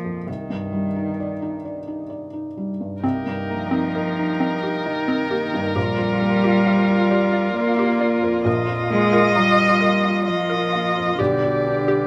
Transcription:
Already playing: A#1 F3 A#3 F4 D#5
0.05 F2
0.27 C2 D#3
0.50 G2
0.73 G3
0.96 D#4
1.20 D5
1.42 D#4
1.65 D5
1.87 D#4
2.10 D5
2.33 D#4
2.57 G3
2.81 G2
3.02 C2 A#3 C4 D#4 G4 A#4 D#5
3.26 G2
3.50 F3 A#3
3.71 C4 D#4
3.95 A#4 D#5
4.19 D#4
4.40 C4 D#5
4.63 D#4 G4
4.85 D#3 D#4 D#5
5.08 C4 D#4
5.31 A#3 G4
5.54 G2 D#4
5.75 A#1 G3 F4 G4 D5
5.98 F2
6.22 A#3
6.44 F4 G4
6.66 D5 F5
6.89 F4
7.11 G4 D5
7.32 F4 D5
7.54 A#3 A#4 D5
7.76 F4 G4
7.99 A#3 D5
8.22 F2 A#4
8.45 A#1 A#3 F4 A#4 D#5
8.67 F2
8.90 G#3 A#3
9.12 F4 A#4
9.35 G3 D#5 A#5
9.59 F4
9.81 A#4 D#5
10.04 F5
10.27 F3 F4 D#5
10.50 F4 A#4
10.73 A#3 F5
10.96 F2 D#5
11.18 B1 D3 G3 G4 B4 D5
11.43 B2
11.67 D4
11.88 G4

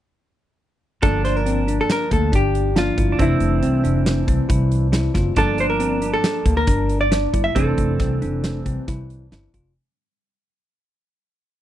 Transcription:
1.02 G1 F3 A#3 D4 A4, kick, closed hi-hat
1.25 C5, snare, closed hi-hat
1.36 A#4
1.46 C4, closed hi-hat
1.68 D4, closed hi-hat
1.81 A4
1.90 A#4, snare, closed hi-hat
2.11 D2 A#3 A4, kick, closed hi-hat
2.32 G1 D4 G4, kick, closed hi-hat
2.55 closed hi-hat
2.75 F3 A#3 D4 F4, snare, closed hi-hat
2.97 G1 E4, kick, closed hi-hat
3.12 D4
3.19 F1 E3 A3 C4 D4 E4, kick, closed hi-hat
3.40 F1, closed hi-hat
3.62 C2 C4, closed hi-hat
3.84 F1 D4, closed hi-hat
4.06 snare, closed hi-hat
4.28 C2 C4, kick, closed hi-hat
4.49 C2 E4, kick, closed hi-hat
4.72 closed hi-hat
4.92 E4, snare, closed hi-hat
5.14 F#1 F4, kick, snare, closed hi-hat
5.36 G1 F3 A#3 D4 A4, kick, closed hi-hat
5.58 C5, closed hi-hat
5.70 A#4
5.80 C4, closed hi-hat
6.02 D4, closed hi-hat
6.14 A4
6.24 snare, closed hi-hat
6.46 D2 A#3, kick, closed hi-hat
6.57 A#4
6.67 G1 D4, kick, closed hi-hat
6.89 closed hi-hat
7.01 D5
7.11 D4, snare, closed hi-hat
7.33 G1 E4, kick, closed hi-hat
7.44 E5
7.55 F1 E3 A3 C4 D4 A4, kick, closed hi-hat
7.78 F1, kick, closed hi-hat
7.99 C2 C4, kick, snare, closed hi-hat
8.22 F1 D4, closed hi-hat
8.44 snare, closed hi-hat
8.65 C2 C4 G4, kick, closed hi-hat
8.88 C2 E4, kick, snare, closed hi-hat
9.10 closed hi-hat
9.31 G1 E4, snare, closed hi-hat
9.54 F1 F4, kick, closed hi-hat

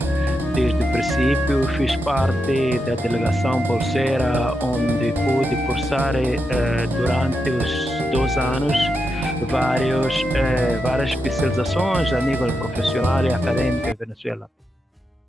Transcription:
0.01 C#2 C#3 F3 C4 D#4 C#5, pandeiro
0.15 pandeiro
0.27 F3 C4 D#4, pandeiro
0.40 C#2 F3 C4 D#4 D#5, pandeiro
0.54 C#2 G#2, pandeiro
0.68 pandeiro
0.81 F3 C4 D#4 F5, pandeiro
0.93 C#3, pandeiro
1.09 C#2 C#3 C#5, pandeiro
1.23 pandeiro
1.35 F3 C4 D#4, pandeiro
1.47 D#5, pandeiro
1.62 C#2 G#2 F3 C4 D#4, pandeiro
1.77 pandeiro
1.88 F5, pandeiro
2.02 D#2, pandeiro
2.17 F#2 F#3 A#3 E4 G#4 C#5, pandeiro
2.31 A#3 E4 G#4, pandeiro
2.44 pandeiro
2.56 F#2 D#5, pandeiro
2.72 F#2 C#3 A#3 E4 G#4, pandeiro
2.85 pandeiro
2.97 F5, pandeiro
3.10 E2 F3 B3 D#4, pandeiro
3.26 G2, pandeiro
3.40 F3 B3 D#4, pandeiro
3.53 pandeiro
3.65 pandeiro
3.80 G2 F3 B3 D#4, pandeiro
3.94 pandeiro
4.07 D#5, pandeiro
4.19 D#2 D#3 A#3 D4, pandeiro
4.34 C2 C3, pandeiro
4.49 pandeiro
4.61 pandeiro
4.73 D#3 A#3 D4 D5, pandeiro
4.89 G2 D#3 A#3 D4, pandeiro
5.03 pandeiro
5.15 G2 D#3 A#3 D4 F5, pandeiro
5.28 pandeiro
5.43 C2 C3 G5, pandeiro
5.58 pandeiro
5.70 D#3 A#3 D4, pandeiro
5.83 pandeiro
5.97 C2 G2 D#3 A#3 D4, pandeiro
6.12 pandeiro
6.24 D#5, pandeiro
6.37 pandeiro
6.51 A#1 A#2 F3 G#3 C#4, pandeiro
6.66 pandeiro
6.78 pandeiro
6.90 F3 G#3 C#4 C#5, pandeiro
7.05 F2 F5, pandeiro
7.20 D#5, pandeiro
7.32 D2 F3 G#3 C#4 C#5, pandeiro
7.45 pandeiro
7.60 D#2 D#3 A#3 C#4 G4, pandeiro
7.75 pandeiro
7.87 F5, pandeiro
8.00 A#3 C#4 G4, pandeiro
8.15 A#1 A#2 G5, pandeiro
8.29 pandeiro
8.41 A#3 C#4 G4, pandeiro
8.54 pandeiro
8.69 G#1 G#2 F3 C4 D#4 F5, pandeiro
8.83 pandeiro
8.95 G#5, pandeiro
9.07 F3 C4 D#4, pandeiro
9.22 D#2 D#3 G5, pandeiro
9.37 pandeiro
9.49 D#2 F3 C4 D#4 F5, pandeiro
9.62 pandeiro
9.77 G#1 G#2 F3 C4 D#4 D#5, pandeiro
9.91 pandeiro
10.03 C5, pandeiro
10.16 F3 C4 D#4, pandeiro
10.30 A#1 D#3, pandeiro
10.45 pandeiro
10.57 F3 C4 D#4 E5, pandeiro
10.69 pandeiro
10.85 C2 C3 G3 A#3 E4, pandeiro
10.99 pandeiro
11.11 pandeiro
11.24 G3 A#3 E4 D5, pandeiro
11.39 G2, pandeiro
11.54 pandeiro
11.66 G2 G3 A#3 E4 E5, pandeiro
11.79 pandeiro
11.95 C2 C3 G3 A#3 E4, pandeiro
12.09 pandeiro
12.20 pandeiro
12.33 G3 A#3 E4, pandeiro
12.48 G2 A#2, pandeiro
12.63 pandeiro
12.75 G2 G3 A#3 E4 D#5, pandeiro
12.88 pandeiro
13.03 F2 F3 C4 D#4 G#4, pandeiro
13.18 pandeiro
13.30 pandeiro
13.42 C4 D#4 G#4 D5, pandeiro
13.57 C2 C3, pandeiro
13.71 pandeiro
13.83 C2 C4 D#4 G#4 F5, pandeiro

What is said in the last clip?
Desde o princípio fiz parte da delegação bolseira, onde pude cursar eh, durante os dois anos vários, eh, várias especializações a nível profissional e acadêmico em Venezuela.